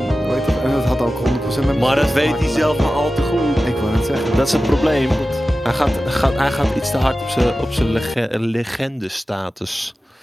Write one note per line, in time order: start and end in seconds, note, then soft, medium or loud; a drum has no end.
0.00 0.09 D#4 loud
0.00 0.09 G4 loud
0.00 0.10 G#4 medium
0.00 0.11 C5 loud
0.00 0.10 F5 medium
0.09 0.43 G#1 loud
0.09 0.38 G3 medium
0.09 0.24 D#4 loud
0.09 0.38 D#4 loud
0.09 0.24 G4 medium
0.09 0.24 G#4 medium
0.09 0.25 C5 loud
0.09 0.47 D#5 loud
0.09 kick loud
0.09 closed hi-hat medium
0.27 0.43 D#4 medium
0.27 0.43 G4 medium
0.27 0.43 G#4 medium
0.27 0.44 C5 loud
0.27 open hi-hat medium
0.39 0.67 A#3 medium
0.39 0.66 G4 medium
0.48 0.65 D#2 medium
0.48 0.62 D#4 medium
0.48 0.63 G4 medium
0.48 0.63 G#4 medium
0.48 0.63 C5 medium
0.48 1.02 D#5 medium
0.48 kick loud
0.48 snare loud
0.48 closed hi-hat medium
0.66 1.41 C2 loud
0.66 0.88 A#3 medium
0.66 0.81 D#4 medium
0.66 0.82 G4 medium
0.66 0.86 G4 medium
0.66 0.82 G#4 medium
0.66 0.82 A#4 medium
0.66 open hi-hat medium
0.86 1.01 D#4 medium
0.86 1.07 D#4 medium
0.86 1.01 G4 medium
0.86 1.01 G#4 medium
0.86 1.04 A#4 medium
0.86 1.02 C5 medium
0.86 kick loud
0.86 closed hi-hat medium
1.05 1.26 C#4 medium
1.05 1.20 D#4 medium
1.05 1.20 G4 medium
1.05 1.20 G#4 medium
1.05 1.25 A#4 medium
1.05 1.21 C5 loud
1.05 open hi-hat medium
1.24 1.39 D#4 loud
1.24 1.62 D#4 medium
1.24 1.39 G4 loud
1.24 1.40 G#4 loud
1.24 1.62 C5 medium
1.24 1.40 C5 loud
1.24 kick loud
1.24 snare loud
1.24 closed hi-hat medium
1.44 1.61 G#1 medium
1.44 1.58 D#4 medium
1.44 1.59 G4 medium
1.44 1.59 G#4 medium
1.44 1.59 C5 medium
1.44 open hi-hat medium
1.62 1.97 A#1 loud
1.62 1.92 G#3 medium
1.62 1.77 F4 loud
1.62 1.91 F4 loud
1.62 1.78 G#4 loud
1.62 1.78 A#4 medium
1.62 2.03 C#5 loud
1.62 1.79 C#5 loud
1.62 kick loud
1.62 closed hi-hat medium
1.82 1.97 F4 loud
1.82 1.97 G#4 medium
1.82 1.98 A#4 medium
1.82 1.98 C#5 loud
1.82 open hi-hat medium
1.94 2.21 C4 medium
1.94 2.20 G#4 medium
2.02 2.19 F2 medium
2.02 2.17 F4 medium
2.02 2.17 G#4 medium
2.02 2.17 A#4 medium
2.02 2.22 C#5 loud
2.02 2.18 C#5 medium
2.02 kick loud
2.02 snare loud
2.02 closed hi-hat medium
2.21 2.55 A#1 medium
2.21 2.42 C4 medium
2.21 2.36 F4 medium
2.21 2.41 G#4 medium
2.21 2.36 G#4 medium
2.21 4.33 A#4 medium
2.21 2.36 A#4 medium
2.21 2.37 D#5 medium
2.21 open hi-hat medium
2.41 2.60 C#4 medium
2.41 2.55 F4 medium
2.41 2.56 G#4 medium
2.41 2.59 A#4 medium
2.41 2.56 A#4 medium
2.41 2.56 D#5 medium
2.41 kick loud
2.41 closed hi-hat medium
2.60 2.77 G#1 loud
2.60 2.80 C#4 medium
2.60 2.74 F4 medium
2.60 2.75 G#4 medium
2.60 2.79 A#4 medium
2.60 2.75 A#4 medium
2.60 2.75 C#5 medium
2.60 open hi-hat medium
2.79 2.96 C2 loud
2.79 2.94 F4 loud
2.79 3.16 F4 medium
2.79 2.94 G#4 loud
2.79 2.94 A#4 loud
2.79 3.16 C#5 medium
2.79 2.95 D#5 loud
2.79 kick loud
2.79 snare loud
2.79 closed hi-hat medium
2.98 3.16 G#1 loud
2.98 3.13 F4 medium
2.98 3.13 G#4 medium
2.98 3.13 A#4 medium
2.98 3.14 C#5 loud
2.98 open hi-hat medium
3.17 3.51 A#1 loud
3.17 3.46 G#3 medium
3.17 3.32 F4 loud
3.17 3.45 F4 loud
3.17 3.32 G#4 loud
3.17 3.32 A#4 loud
3.17 3.32 C#5 loud
3.17 kick loud
3.17 closed hi-hat medium
3.36 3.51 F4 loud
3.36 3.51 G#4 loud
3.36 3.51 A#4 loud
3.36 3.52 C#5 loud
3.36 open hi-hat medium
3.47 3.75 C4 medium
3.47 3.74 G#4 medium
3.55 3.73 F2 loud
3.55 3.70 F4 medium
3.55 3.70 G#4 medium
3.55 3.70 A#4 medium
3.55 3.71 C#5 loud
3.55 kick loud
3.55 snare loud
3.55 closed hi-hat medium
3.75 4.49 D#2 loud
3.75 3.96 C4 medium
3.75 3.89 F4 medium
3.75 3.89 G#4 medium
3.75 3.95 G#4 medium
3.75 3.90 A#4 medium
3.75 3.90 C#5 loud
3.75 open hi-hat medium
3.94 4.14 C#4 medium
3.94 4.09 F4 medium
3.94 4.09 G#4 medium
3.94 4.13 A#4 medium
3.94 4.09 A#4 medium
3.94 4.10 C#5 medium
3.94 kick loud
3.94 snare medium
4.13 4.34 C#4 medium
4.13 4.28 F4 medium
4.13 4.28 G#4 medium
4.13 4.32 A#4 medium
4.13 4.28 A#4 medium
4.13 4.29 C#5 medium
4.13 snare medium
4.24 snare medium
4.31 4.46 F4 loud
4.31 4.69 F4 medium
4.31 4.47 G#4 loud
4.31 4.47 A#4 loud
4.31 4.69 C#5 medium
4.31 4.47 C#5 loud
4.31 kick loud
4.31 snare medium
4.51 4.69 C2 medium
4.51 4.66 F4 medium
4.51 4.66 G#4 medium
4.51 4.66 A#4 medium
4.51 4.67 C#5 loud
4.51 snare loud
4.63 snare loud
4.71 5.04 C#2 loud
4.71 4.99 G#3 medium
4.71 4.98 F4 loud
4.71 5.10 C5 medium
4.71 kick loud
4.71 crash loud
4.91 open hi-hat medium
5.00 5.28 C4 medium
5.00 5.27 G#4 medium
5.10 5.31 G#1 loud
5.10 5.46 C5 loud
5.10 kick loud
5.10 snare loud
5.10 closed hi-hat medium
5.29 5.62 D#2 medium
5.29 5.49 C4 medium
5.29 5.48 G#4 medium
5.29 open hi-hat medium
5.48 5.68 F4 medium
5.48 5.66 C5 medium
5.48 6.25 C5 loud
5.48 kick loud
5.48 closed hi-hat loud
5.68 5.84 C#2 medium
5.68 5.87 D#4 medium
5.68 5.87 C5 medium
5.68 open hi-hat medium
5.87 6.03 F2 loud
5.87 6.23 C#4 medium
5.87 6.23 F4 medium
5.87 kick loud
5.87 snare loud
5.87 closed hi-hat medium
6.05 6.22 C2 medium
6.05 open hi-hat medium
6.25 6.65 C#2 loud
6.25 6.53 G#3 medium
6.25 6.52 F4 loud
6.25 6.68 C#5 loud
6.25 kick loud
6.25 closed hi-hat medium
6.44 open hi-hat medium
6.53 6.81 C4 medium
6.53 6.81 G#4 medium
6.63 6.80 G#1 medium
6.63 kick loud
6.63 snare loud
6.63 closed hi-hat medium
6.68 6.85 C5 loud
6.82 7.55 G1 medium
6.82 7.02 C4 medium
6.82 7.02 G#4 medium
6.82 7.01 D#5 loud
6.82 open hi-hat medium
7.01 7.21 F4 medium
7.01 7.19 C5 loud
7.01 7.59 F5 loud
7.01 kick loud
7.01 closed hi-hat medium
7.20 7.40 D#4 medium
7.20 7.40 C5 medium
7.20 open hi-hat medium
7.40 7.77 F4 medium
7.40 7.76 C#5 medium
7.40 kick loud
7.40 snare loud
7.40 closed hi-hat medium
7.59 7.75 C#2 medium
7.59 open hi-hat medium
7.78 8.11 D#2 loud
7.78 8.05 G#3 medium
7.78 8.05 D#4 loud
7.78 7.96 A#4 loud
7.78 kick loud
7.78 closed hi-hat medium
7.97 8.14 A#4 loud
7.97 open hi-hat medium
8.07 8.14 A#3 medium
8.07 8.14 G4 medium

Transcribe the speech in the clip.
hoe heet het? En het had ook 100% met mijn Maar dat weet hij zelf maar al te goed. Ik wou net zeggen. Dat is het probleem. Goed. Hij gaat, gaat, hij gaat iets te hard op zijn op zijn lege, legende-status.